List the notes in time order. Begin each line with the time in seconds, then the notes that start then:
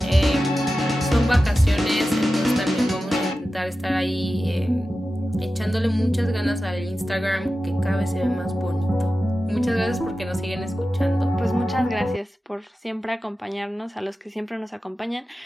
Already playing: C#3 F#3 A3
0.00 C#4 F#4 A4, closed hi-hat
0.12 kick, tambourine
0.23 snare, closed hi-hat, tambourine
0.34 C#4, snare, tambourine
0.45 closed hi-hat
0.56 tambourine
0.67 F#3, closed hi-hat, tambourine
0.78 F#3, snare, tambourine
0.89 F#3, snare, closed hi-hat
1.01 muted fingered electric bass stroke, tambourine
1.11 C#2 B3, snare, closed hi-hat, tambourine
1.23 tambourine
1.34 C#2 F#3, kick, closed hi-hat
1.45 tambourine
1.56 F#1, kick, closed hi-hat, tambourine
1.67 snare, tambourine
1.78 F#3, snare, closed hi-hat
1.89 snare, closed hi-hat, tambourine
2.00 snare, closed hi-hat, tambourine
2.12 A3, snare, closed hi-hat, tambourine
2.23 snare, closed hi-hat
2.34 snare, closed hi-hat, tambourine
2.45 B3, snare, tambourine
2.56 F#3, closed hi-hat, tambourine
2.67 snare, closed hi-hat
2.78 B3, snare, tambourine
2.89 F#3, closed hi-hat, tambourine
3.01 tambourine
3.11 F#3 C#4 F#4 A4, snare, closed hi-hat
3.23 C#4 F#4 A4, snare, tambourine
3.34 F#2 F#3 A3 C#4, tambourine
3.45 F#3, tambourine
3.56 C#4 F#4 A4
3.68 tambourine
3.79 tambourine
3.90 C#4, tambourine
4.12 tambourine
4.23 F#3, tambourine
4.34 F#3, tambourine
4.45 F#3
4.57 tambourine
4.67 B3, tambourine
4.79 tambourine
4.90 F#3
5.01 tambourine
5.12 tambourine
5.23 tambourine
5.34 F#3 C#4 F#4 B4
5.45 tambourine
5.56 tambourine
5.67 A3, tambourine
5.90 tambourine
6.01 B3, tambourine
6.12 F#3, tambourine
6.23 C#4 F#4 A4
6.34 tambourine
6.45 C#4, tambourine
6.56 tambourine
6.79 tambourine
6.90 tambourine
7.01 F#3, tambourine
7.12 C#4 F#4 A4
7.23 tambourine
7.34 tambourine
7.45 C#4, tambourine
7.68 tambourine
7.78 F#3, tambourine
7.90 F#3, tambourine
8.00 F#3
8.12 tambourine
8.23 B3, tambourine
8.34 tambourine
8.45 F#3
8.56 tambourine
8.67 tambourine
8.78 tambourine
8.89 F#3 C#4 F#4 B4
9.01 tambourine
9.12 tambourine
9.23 A3, tambourine
9.45 tambourine
9.56 B3, tambourine
9.67 F#3, tambourine
9.78 F#3 C#4 F#4 A4
9.90 tambourine
10.00 E4, tambourine
10.12 tambourine
10.34 F#3, tambourine
10.45 tambourine
10.56 F#3, tambourine
10.67 C#4 F#4 A4
10.78 B4, tambourine
10.89 tambourine
11.00 C#4 C#5, tambourine
11.23 tambourine
11.33 F#3, tambourine
11.45 F#3, tambourine
11.56 F#3
11.67 tambourine
11.78 B3, tambourine
11.89 tambourine
12.00 F#3 B4
12.12 tambourine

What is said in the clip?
Em, son vacaciones, entonces también vamos a intentar estar ahí em, echándole muchas ganas al Instagram, que cada vez se ve más bonito. Muchas gracias porque nos siguen escuchando. Pues muchas gracias por siempre acompañarnos, a los que siempre nos acompañan.